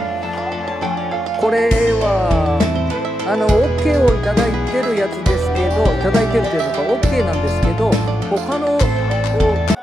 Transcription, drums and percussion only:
1.71 kick, crash, tambourine
2.01 ride, tambourine
2.31 kick, ride
2.60 snare, ride, tambourine
2.90 ride, tambourine
3.19 ride
3.49 kick, ride, tambourine
3.78 ride, tambourine
3.94 tambourine
4.08 kick, ride
4.37 snare, ride, tambourine
4.67 ride, tambourine
4.83 tambourine
4.97 ride
5.26 kick, ride, tambourine
5.56 ride, tambourine
5.70 tambourine
5.85 kick, ride
6.14 snare, ride, tambourine
6.44 ride, tambourine
6.59 tambourine
6.74 ride
7.03 kick, ride, tambourine
7.33 ride
7.47 tambourine
7.62 kick, ride
7.92 snare, ride, tambourine
8.22 ride
8.36 tambourine
8.51 ride, tambourine
8.80 kick, clap, ride, tambourine
9.11 ride, tambourine
9.25 clap, tambourine
9.40 kick, ride
9.68 snare, clap, ride, tambourine

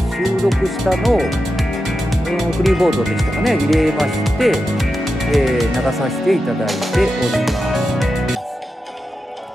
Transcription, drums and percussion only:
0.11 closed hi-hat
0.25 closed hi-hat, mid tom
0.39 closed hi-hat
0.52 kick, closed hi-hat, mid tom
0.65 closed hi-hat
0.79 closed hi-hat
0.92 closed hi-hat
1.05 kick, closed hi-hat
1.19 closed hi-hat
1.32 kick, closed hi-hat, mid tom
1.45 closed hi-hat
1.59 kick, closed hi-hat, mid tom
1.73 closed hi-hat
1.85 closed hi-hat
1.99 closed hi-hat, mid tom
2.12 kick, closed hi-hat
2.25 closed hi-hat
2.39 closed hi-hat, mid tom
2.53 closed hi-hat
2.66 kick, closed hi-hat, mid tom
2.79 closed hi-hat
2.93 closed hi-hat, mid tom
3.06 closed hi-hat
3.19 kick, closed hi-hat, mid tom
3.32 closed hi-hat
3.46 closed hi-hat, mid tom
3.60 closed hi-hat
3.73 kick, closed hi-hat, mid tom
3.87 closed hi-hat
4.00 closed hi-hat, mid tom
4.13 closed hi-hat
4.26 kick, closed hi-hat, mid tom
4.41 closed hi-hat
4.53 closed hi-hat, mid tom
4.67 closed hi-hat
4.80 kick, closed hi-hat, mid tom
4.94 closed hi-hat, mid tom
5.07 closed hi-hat, mid tom
5.20 closed hi-hat, mid tom
5.34 kick, closed hi-hat, mid tom
5.47 closed hi-hat, mid tom
5.60 kick, closed hi-hat, mid tom
5.74 closed hi-hat, mid tom
6.68 snare
6.81 snare
6.94 kick, closed hi-hat, crash
7.07 closed hi-hat
7.22 open hi-hat
7.35 closed hi-hat
7.48 kick, snare, clap, closed hi-hat
7.61 closed hi-hat
7.75 open hi-hat
7.88 closed hi-hat
8.02 kick, closed hi-hat
8.15 closed hi-hat
8.28 open hi-hat

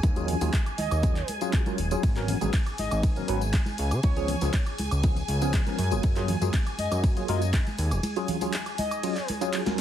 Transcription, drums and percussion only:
0.03 kick, closed hi-hat, tambourine, high conga, shaker
0.16 closed hi-hat, tambourine
0.28 open hi-hat, low conga, shaker
0.41 open hi-hat, tambourine, high conga, shaker
0.53 kick, clap, closed hi-hat, tambourine, shaker
0.66 closed hi-hat, tambourine, high woodblock
0.78 open hi-hat, high conga, shaker
0.91 closed hi-hat, tambourine, high woodblock, shaker
1.03 kick, closed hi-hat, tambourine, shaker
1.16 clap, closed hi-hat, tambourine
1.28 open hi-hat, high conga, shaker
1.41 closed hi-hat, tambourine, shaker
1.53 kick, clap, closed hi-hat, tambourine
1.66 closed hi-hat, tambourine, high conga
1.78 open hi-hat, shaker
1.91 closed hi-hat, tambourine, shaker
2.03 kick, closed hi-hat, ride, tambourine, high conga, shaker
2.16 clap, closed hi-hat, tambourine
2.28 open hi-hat, low conga, shaker
2.41 closed hi-hat, tambourine, high conga, shaker
2.52 kick, clap, closed hi-hat, ride, tambourine, shaker
2.66 closed hi-hat, tambourine, high woodblock
2.78 open hi-hat, high conga, shaker
2.91 closed hi-hat, tambourine, high woodblock, shaker
3.03 kick, closed hi-hat, ride, tambourine, shaker
3.16 closed hi-hat, tambourine
3.28 open hi-hat, high conga, shaker
3.41 closed hi-hat, tambourine, shaker
3.53 kick, clap, closed hi-hat, ride, tambourine, shaker
3.66 closed hi-hat, tambourine, high conga
3.78 open hi-hat, shaker
3.91 closed hi-hat, tambourine, high woodblock, shaker
4.03 kick, closed hi-hat, ride, tambourine, high conga, shaker
4.16 closed hi-hat, tambourine
4.28 open hi-hat, low conga, shaker
4.41 open hi-hat, tambourine, high conga, shaker
4.53 kick, clap, closed hi-hat, ride, tambourine
4.66 closed hi-hat, tambourine, high woodblock
4.78 open hi-hat, high conga, shaker
4.91 closed hi-hat, tambourine, high woodblock, shaker
5.03 kick, closed hi-hat, ride, tambourine, shaker
5.16 closed hi-hat, tambourine
5.28 open hi-hat, high conga, shaker
5.41 closed hi-hat, tambourine, shaker
5.54 kick, clap, closed hi-hat, ride, tambourine
5.67 closed hi-hat, tambourine, high conga
5.79 open hi-hat, shaker
5.91 closed hi-hat, tambourine, shaker
6.03 kick, closed hi-hat, ride, tambourine, high conga, shaker
6.16 clap, closed hi-hat, tambourine
6.28 open hi-hat, low conga, shaker
6.42 closed hi-hat, tambourine, high conga, shaker
6.54 kick, clap, closed hi-hat, ride, tambourine
6.67 closed hi-hat, tambourine, high woodblock
6.78 open hi-hat, high conga, shaker
6.91 closed hi-hat, tambourine, high woodblock, shaker
7.04 kick, closed hi-hat, ride, tambourine, shaker
7.17 closed hi-hat, tambourine
7.28 open hi-hat, high conga, shaker
7.42 closed hi-hat, tambourine, shaker
7.54 kick, clap, closed hi-hat, ride, tambourine, shaker
7.67 closed hi-hat, tambourine, high conga
7.78 open hi-hat, shaker
7.91 closed hi-hat, tambourine, high woodblock, shaker
8.03 closed hi-hat, ride, tambourine, high conga, shaker
8.16 closed hi-hat, tambourine
8.28 open hi-hat, low conga, shaker
8.41 open hi-hat, tambourine, high conga, shaker
8.53 clap, closed hi-hat, ride, tambourine, shaker
8.66 closed hi-hat, tambourine, high woodblock
8.78 open hi-hat, high conga, shaker
8.91 closed hi-hat, tambourine, high woodblock, shaker
9.03 closed hi-hat, ride, tambourine, shaker
9.16 clap, closed hi-hat, tambourine
9.28 open hi-hat, high conga, shaker
9.41 closed hi-hat, tambourine, shaker
9.53 clap, closed hi-hat, ride, tambourine, shaker
9.66 snare, closed hi-hat, tambourine, high conga

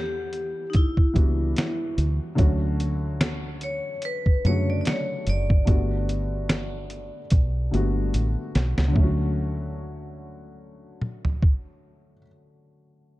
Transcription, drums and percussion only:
0.33 closed hi-hat
0.73 kick, closed hi-hat
0.97 kick
1.16 kick, closed hi-hat
1.56 finger snap, snare, closed hi-hat
1.98 closed hi-hat
2.38 kick, closed hi-hat
2.80 closed hi-hat
3.21 finger snap, snare, closed hi-hat
3.61 closed hi-hat
4.02 closed hi-hat
4.26 kick
4.45 closed hi-hat
4.85 finger snap, snare, closed hi-hat
5.27 closed hi-hat
5.50 kick
5.67 kick, closed hi-hat
6.09 closed hi-hat
6.49 finger snap, snare, closed hi-hat
6.90 closed hi-hat
7.30 kick, closed hi-hat
7.74 closed hi-hat
8.14 closed hi-hat
8.55 snare, closed hi-hat
8.78 snare
8.96 kick
11.01 mid tom
11.25 floor tom
11.42 kick

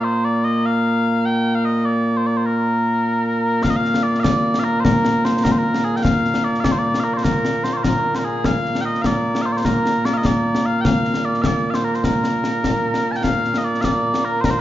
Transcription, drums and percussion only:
3.64 concert bass drum, snare
3.85 snare
3.94 snare
4.15 snare
4.24 concert bass drum, snare
4.54 snare
4.85 concert bass drum, snare
5.05 snare
5.25 snare
5.45 concert bass drum, snare
5.74 snare
6.05 concert bass drum, snare
6.25 snare
6.34 snare
6.55 snare
6.64 concert bass drum, snare
6.94 snare
7.24 concert bass drum, snare
7.45 snare
7.64 snare
7.84 concert bass drum, snare
8.15 snare
8.44 concert bass drum, snare
8.65 snare
8.75 snare
8.95 snare
9.04 concert bass drum, snare
9.35 snare
9.65 concert bass drum, snare
9.86 snare
10.05 snare
10.25 concert bass drum, snare
10.55 snare
10.85 concert bass drum, snare
11.05 snare
11.14 snare
11.34 snare
11.44 concert bass drum, snare
11.74 snare
11.94 snare
12.04 concert bass drum, snare
12.24 snare
12.44 snare
12.64 concert bass drum, snare
12.94 snare
13.14 snare
13.24 concert bass drum, snare
13.44 snare
13.54 snare
13.74 snare
13.84 concert bass drum, snare
14.14 snare
14.44 concert bass drum, snare

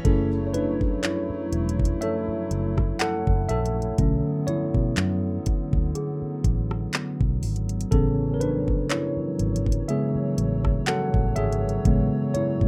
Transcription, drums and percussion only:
0.05 kick, closed hi-hat
0.54 closed hi-hat
0.81 kick
1.03 clap, closed hi-hat
1.53 closed hi-hat
1.69 closed hi-hat
1.80 kick
1.85 closed hi-hat
2.02 closed hi-hat
2.51 closed hi-hat
2.78 kick, cross-stick
3.00 clap, closed hi-hat
3.27 kick
3.49 closed hi-hat
3.66 closed hi-hat
3.82 closed hi-hat
3.98 kick, closed hi-hat
4.48 closed hi-hat
4.75 kick
4.97 clap, closed hi-hat
5.46 kick, closed hi-hat
5.73 kick
5.95 closed hi-hat
6.44 kick, closed hi-hat
6.71 cross-stick
6.93 clap, closed hi-hat
7.21 kick
7.43 closed hi-hat, open hi-hat
7.56 closed hi-hat
7.69 closed hi-hat
7.81 closed hi-hat
7.92 kick, closed hi-hat
8.41 closed hi-hat
8.68 kick
8.90 clap, closed hi-hat
9.39 closed hi-hat
9.56 closed hi-hat
9.66 kick
9.72 closed hi-hat
9.89 closed hi-hat
10.38 closed hi-hat
10.65 kick, cross-stick
10.87 clap, closed hi-hat
11.14 kick
11.36 closed hi-hat
11.53 closed hi-hat
11.69 closed hi-hat
11.85 kick, closed hi-hat
12.35 closed hi-hat
12.61 kick

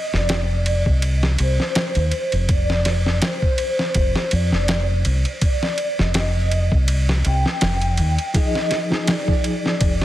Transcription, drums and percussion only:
0.14 snare
0.29 snare, ride
0.66 ride
0.86 kick
1.02 ride
1.23 snare
1.39 ride
1.60 snare
1.75 snare, ride
1.95 ride
2.11 ride
2.32 ride
2.49 kick, ride
2.70 snare
2.85 snare, ride
3.06 snare
3.22 snare, ride
3.42 kick
3.58 ride
3.79 snare
3.94 kick, ride
4.16 snare
4.31 ride
4.52 snare
4.68 snare, ride
5.05 ride
5.25 ride
5.42 kick, ride
5.63 snare
5.78 ride
5.99 snare
6.14 snare, ride
6.51 ride
6.72 kick
6.88 ride
7.09 snare
7.25 ride
7.46 snare
7.61 snare, ride
7.82 ride
7.97 ride
8.18 ride
8.35 kick, ride
8.55 snare
8.71 snare, ride
8.92 snare
9.07 snare, ride
9.28 kick
9.44 ride
9.66 snare
9.81 kick, ride

